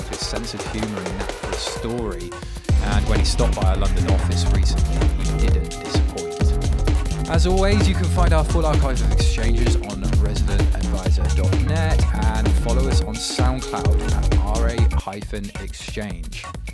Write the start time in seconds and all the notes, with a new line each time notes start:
Already playing: C#2 C#4 A#4 F#5, riser
0.05 shaker
0.13 F#2, snare, open hi-hat, shaker
0.27 closed hi-hat, shaker
0.36 kick, snare, closed hi-hat, shaker
0.51 F#1, shaker
0.60 snare, open hi-hat, shaker
0.74 closed hi-hat, shaker
0.78 closed hi-hat
0.83 F#1, kick, snare, closed hi-hat, shaker
0.97 snare, shaker
1.06 kick, snare, open hi-hat, shaker
1.20 snare, closed hi-hat, shaker
1.29 F#2, kick, snare, closed hi-hat, shaker
1.44 snare, shaker
1.53 snare, open hi-hat, shaker
1.67 F#1 A#4, snare, closed hi-hat, shaker
1.99 F4
2.14 F4
2.69 F1 C4, kick, closed hi-hat, crash, downlifter, shaker
2.92 G#4, kick, open hi-hat, shaker
3.06 F1, closed hi-hat, shaker
3.15 kick, snare, closed hi-hat, shaker
3.22 F5
3.39 G#1, open hi-hat, shaker
3.53 open hi-hat, shaker
3.62 kick, closed hi-hat, shaker
3.76 D#1
3.85 open hi-hat, shaker
3.99 F2, closed hi-hat, shaker
4.08 kick, snare, closed hi-hat, shaker
4.23 F2
4.32 open hi-hat, shaker
4.46 G#1, closed hi-hat, shaker
4.50 closed hi-hat
4.55 kick, closed hi-hat, shaker
4.69 G#1
4.78 kick, open hi-hat, shaker
4.93 open hi-hat, shaker
5.01 kick, snare, closed hi-hat, shaker
5.16 F1
5.25 G#1, open hi-hat, shaker
5.39 G#1 A#4, closed hi-hat, shaker
5.48 kick, closed hi-hat, shaker
5.71 open hi-hat, shaker
5.86 snare, closed hi-hat, shaker
5.94 kick, snare, closed hi-hat, shaker
6.18 G#4, open hi-hat, shaker
6.32 closed hi-hat, shaker
6.36 closed hi-hat
6.41 F1, kick, closed hi-hat, shaker
6.64 kick, open hi-hat, shaker
6.79 F1, closed hi-hat, shaker
6.87 kick, snare, closed hi-hat, shaker
7.11 G#1, open hi-hat, shaker
7.25 open hi-hat, shaker
7.34 kick, closed hi-hat, shaker
7.48 D#1
7.57 open hi-hat, shaker
7.72 F2, closed hi-hat, shaker
7.80 kick, snare, closed hi-hat, shaker
7.95 F2
8.04 open hi-hat, shaker
8.18 G#1, closed hi-hat, shaker
8.23 closed hi-hat
8.27 kick, closed hi-hat, shaker
8.41 G#1
8.50 kick, open hi-hat, shaker
8.65 open hi-hat, shaker
8.73 kick, snare, closed hi-hat, shaker
8.88 F1
8.97 G#1, open hi-hat, shaker
9.11 F1 A#4, closed hi-hat, shaker
9.20 kick, closed hi-hat, shaker
9.43 F1 F4, open hi-hat, shaker
9.58 F4, snare, closed hi-hat, shaker
9.66 kick, snare, closed hi-hat, shaker
9.90 open hi-hat, shaker
10.04 F1, closed hi-hat, shaker
10.09 closed hi-hat
10.13 F#1 C#4, kick, closed hi-hat, shaker
10.31 A#4 F#5
10.36 kick, open hi-hat, shaker
10.51 F#1, closed hi-hat, shaker
10.60 kick, snare, closed hi-hat, shaker
10.83 A#1, open hi-hat, shaker
10.97 open hi-hat, shaker
11.06 kick, closed hi-hat, shaker
11.20 C#2
11.29 open hi-hat, shaker
11.44 F#2, closed hi-hat, shaker
11.53 kick, snare, closed hi-hat, shaker
11.67 F#2
11.76 open hi-hat, shaker
11.90 A#1, closed hi-hat, shaker
11.95 closed hi-hat
11.99 kick, closed hi-hat, shaker
12.14 A#1
12.22 kick, open hi-hat, shaker
12.37 open hi-hat, shaker
12.46 kick, snare, closed hi-hat, shaker
12.60 F#1
12.69 A#1, open hi-hat, shaker
12.83 A#1 A#4, closed hi-hat, shaker
12.92 kick, closed hi-hat, shaker
13.15 open hi-hat, shaker
13.30 snare, closed hi-hat, shaker
13.39 kick, snare, closed hi-hat, shaker
13.62 G#4, open hi-hat, shaker
13.76 closed hi-hat, shaker
13.81 closed hi-hat
13.85 F#1, kick, closed hi-hat, shaker
14.08 kick, open hi-hat, shaker
14.23 F#1, closed hi-hat, shaker
14.32 kick, snare, closed hi-hat, shaker
14.55 A#1, open hi-hat, shaker
14.69 open hi-hat, shaker
14.78 kick, closed hi-hat, shaker
14.92 C#2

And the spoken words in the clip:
of his sense of humour and knack for a story, and when he stopped by our London office recently, he didn't disappoint. As always, you can find our full archive of exchanges on residentadvisor.net and follow us on SoundCloud at ra-exchange.